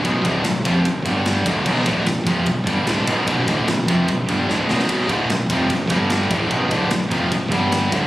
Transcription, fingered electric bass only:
X:1
M:4/4
L:1/8
Q:1/4=149
K:Glyd
V:1 name="Fingered electric bass" clef=bass
B,,,, D,,, B,,,, ^E,,, B,,,, G,,,2 D,,, | B,,,, D,,, B,,,, ^E,,, B,,,, G,,, D,,, B,,,, | B,,,, D,,, B,,,, ^E,,, B,,,, G,,, D,,, B,,,, | B,,,, D,,, B,,,, ^E,,, B,,,, G,,,2 D,,, |
B,,,, D,,, B,,,, ^E,,, B,,,, G,,,2 D,,, |]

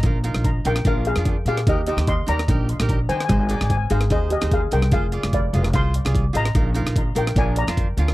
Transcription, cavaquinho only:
X:1
M:4/4
L:1/16
Q:"Swing 16ths" 1/4=147
K:Bbmix
V:1 name="Cavaquinho"
[EFB] z [EFB]2 z2 [EFB] z [DFB]2 z [DFA]2 z [DFG] z | [EGB] z [EGc]2 z2 [EGB] z [EGB]2 z [EGB]2 z [EGc] z | [EAc] z [EAd]2 z2 [EAc] z [EAc]2 z [EAc]2 z [EAc] z | [FAc] z [FAd]2 z2 [FAe] z [FAc]2 z [FAd]2 z [FAc] z |
[EFB] z [EFB]2 z2 [EFB] z [DFB]2 z [DFc]2 z [DFB] z |]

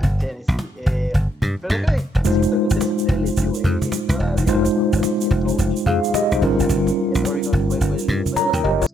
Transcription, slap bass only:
X:1
M:4/4
L:1/16
Q:"Swing 16ths" 1/4=108
K:Fm
V:1 name="Slap bass" clef=bass
G,,,2 z B,,, z2 G,,,2 G,,, z G,, z G,, G,,, z =E,,, | F,,,2 z A,,, z2 F,,,2 F,,, z F,, z2 C,, E,,, =E,,, | F,,,2 z A,,, z2 F,,,2 F,,, z F,, z2 C,, G,,, _G,,, | G,,,2 z B,,, z2 G,,,2 G,,, z G,, z2 E,, _G,,, =G,,, |]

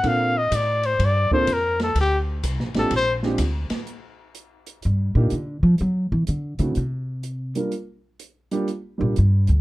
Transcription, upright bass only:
X:1
M:4/4
L:1/8
Q:"Swing" 1/4=125
K:Bb
V:1 name="Upright bass" clef=bass
B,,2 A,,2 G,, z F,,2 | D,,2 (3C,, B,,, A,,, B,,,2 D,, z | [K:Eb] z4 G,, B,, D, F, | ^F, _F, D, _D, C,3 z |
z4 z B,, G,, D,, |]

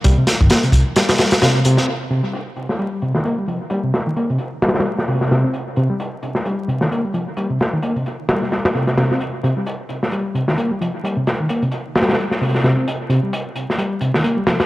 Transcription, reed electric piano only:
X:1
M:4/4
L:1/16
Q:"Swing 16ths" 1/4=131
K:Cm
V:1 name="Reed electric piano" clef=bass
G, C, z E, B, C, z2 G,4 C,2 C, C | z2 C, G, z4 G,2 C, E, B, G, F, z | G, C, z E, B, C, z2 G,4 C,2 C, C | z2 C, G, z4 G,2 C, E, B, G, F, z |
G, C, z E, B, C, z2 G,4 C,2 C, C | z2 C, G, z4 G,2 C, E, B, G, F, z | G, C, z E, B, C, z2 G,4 C,2 C, C | z2 C, G, z4 G,2 C, E, B, G, F, z |]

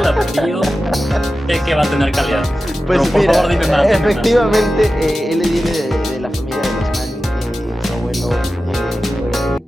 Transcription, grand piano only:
X:1
M:4/4
L:1/16
Q:"Swing 16ths" 1/4=100
K:Bbdor
V:1 name="Grand piano"
[DFAc] z6 [DFAc] z2 [DFAc]2 [DFAc] z [DFAd] [DFAe] | [EGAB] z6 [EGAB] z2 [EGAB] z3 [EGAc]2 | [EGAB] z6 [EGAB] z3 [EGAc] [EGAc] [EGAe] z2 | [DFAc] z6 [DFAc] z2 [DFAc] z3 [DFAd]2 |]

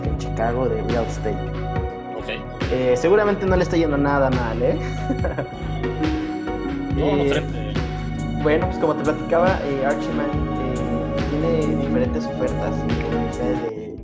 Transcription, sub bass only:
X:1
M:4/4
L:1/16
Q:1/4=70
K:G#dor
V:1 name="Sub bass" clef=bass
G,,,8 z2 D,,,6 | G,,,8 z2 G,,,2 D,,, z F,,, D,,, | G,,,8 z2 D,,,6 | G,,,8 z2 G,,,2 G,,,2 F,,, z |]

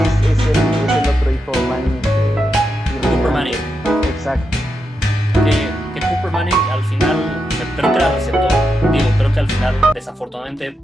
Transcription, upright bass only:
X:1
M:4/4
L:1/8
Q:"Swing" 1/4=121
K:C#m
V:1 name="Upright bass" clef=bass
G,,,2 A,,,2 B,,, z C,, z | G,,,2 A,,, z B,,, z D,, z | E,,2 B,,2 G,,2 D,,2 | F,,2 G,,2 E,,2 B,,, z |
C,,2 A,,,2 G,,,2 F,,,2 |]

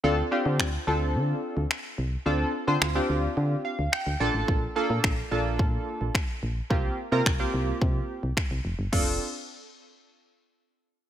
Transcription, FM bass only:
X:1
M:4/4
L:1/16
Q:1/4=108
K:Dm
V:1 name="FM bass" clef=bass
D,,2 z D, D,,2 D,,2 D,2 z D,, z2 C,,2 | D,,2 z D, D,,2 D,,2 D,2 z D,, z D,, B,,, A,,, | B,,,2 z B,, B,,,2 B,,,2 B,,2 z B,,, z2 B,,,2 | C,,2 z C, C,,2 C,,2 C,2 z C,, z C,, F,,, G,,, |
F,,,2 z12 z2 |]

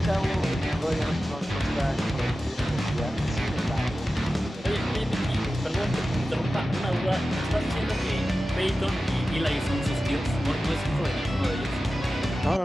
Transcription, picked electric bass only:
X:1
M:4/4
L:1/16
Q:1/4=152
K:Bm
V:1 name="Picked electric bass" clef=bass
E,,, E,,, D,, E,,, =C,, E,,, D,, E,,,2 E,,, E,,, E,,,2 z2 G,,, | D,,,2 D,,,2 A,,, D,,, B,,, D,,,2 z D,,, D,,, A,,, D,,, D,,,2 | D,,, D,,, B,,, D,,, A,,, D,,, B,,, D,,,2 D,,, D,,, D,,,2 z2 E,,, | B,,,,2 B,,,,2 G,,, B,,,, A,,, B,,,,2 z B,,,, B,,,, F,,, B,,,, B,,,,2 |
B,,,, B,,,, A,,, B,,,, G,,, B,,,, A,,, B,,,, E,,,2 B,,,,4 A,,, C,,, | B,,,,2 B,,,,2 F,,,2 B,,,,2 B,,,,2 B,,,,2 B,,,2 B,,,,2 | B,,,,2 B,,,,2 B,,,,2 B,,,,2 B,,,,2 A,,,2 G,,,2 C,,2 | B,,,,2 B,,,,2 F,,,2 B,,,,2 B,,,,2 B,,,,2 B,,,2 B,,,,2 |]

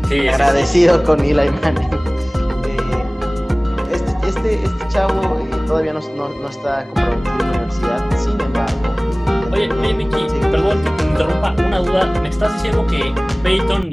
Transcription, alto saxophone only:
X:1
M:4/4
L:1/16
Q:1/4=104
K:Fm
V:1 name="Alto saxophone"
z16 | z16 | z16 | F z A F2 z A2 B z2 A z2 B z |
G z B G2 z B2 G3 z E3 z | F z A F2 z A2 B z2 A z2 B z |]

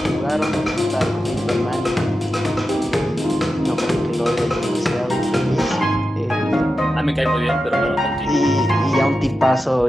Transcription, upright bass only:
X:1
M:4/4
L:1/8
Q:1/4=125
K:Ab
V:1 name="Upright bass" clef=bass
D,,3 A,,, A,,,4 | A,,,3 E,, E,,4 | E,,3 B,,, B,,,2 C,, B,,, | A,,,3 E,, E,,4 |
D,,3 A,,, A,,,4 |]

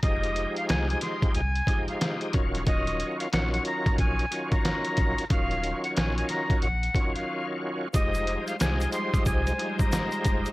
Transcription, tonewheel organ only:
X:1
M:4/4
L:1/8
Q:"Swing 16ths" 1/4=91
K:Ebdor
V:1 name="Tonewheel organ"
[F,A,E=G]4 z [F,A,EG]2 [E,_G,DF] | [E,G,DF]2 [E,G,DF]3 [E,G,DF]3 | [E,G,DF]4 z [E,G,DF]3 | [F,A,E=G]2 [F,A,EG]3 [F,A,EG]3 |]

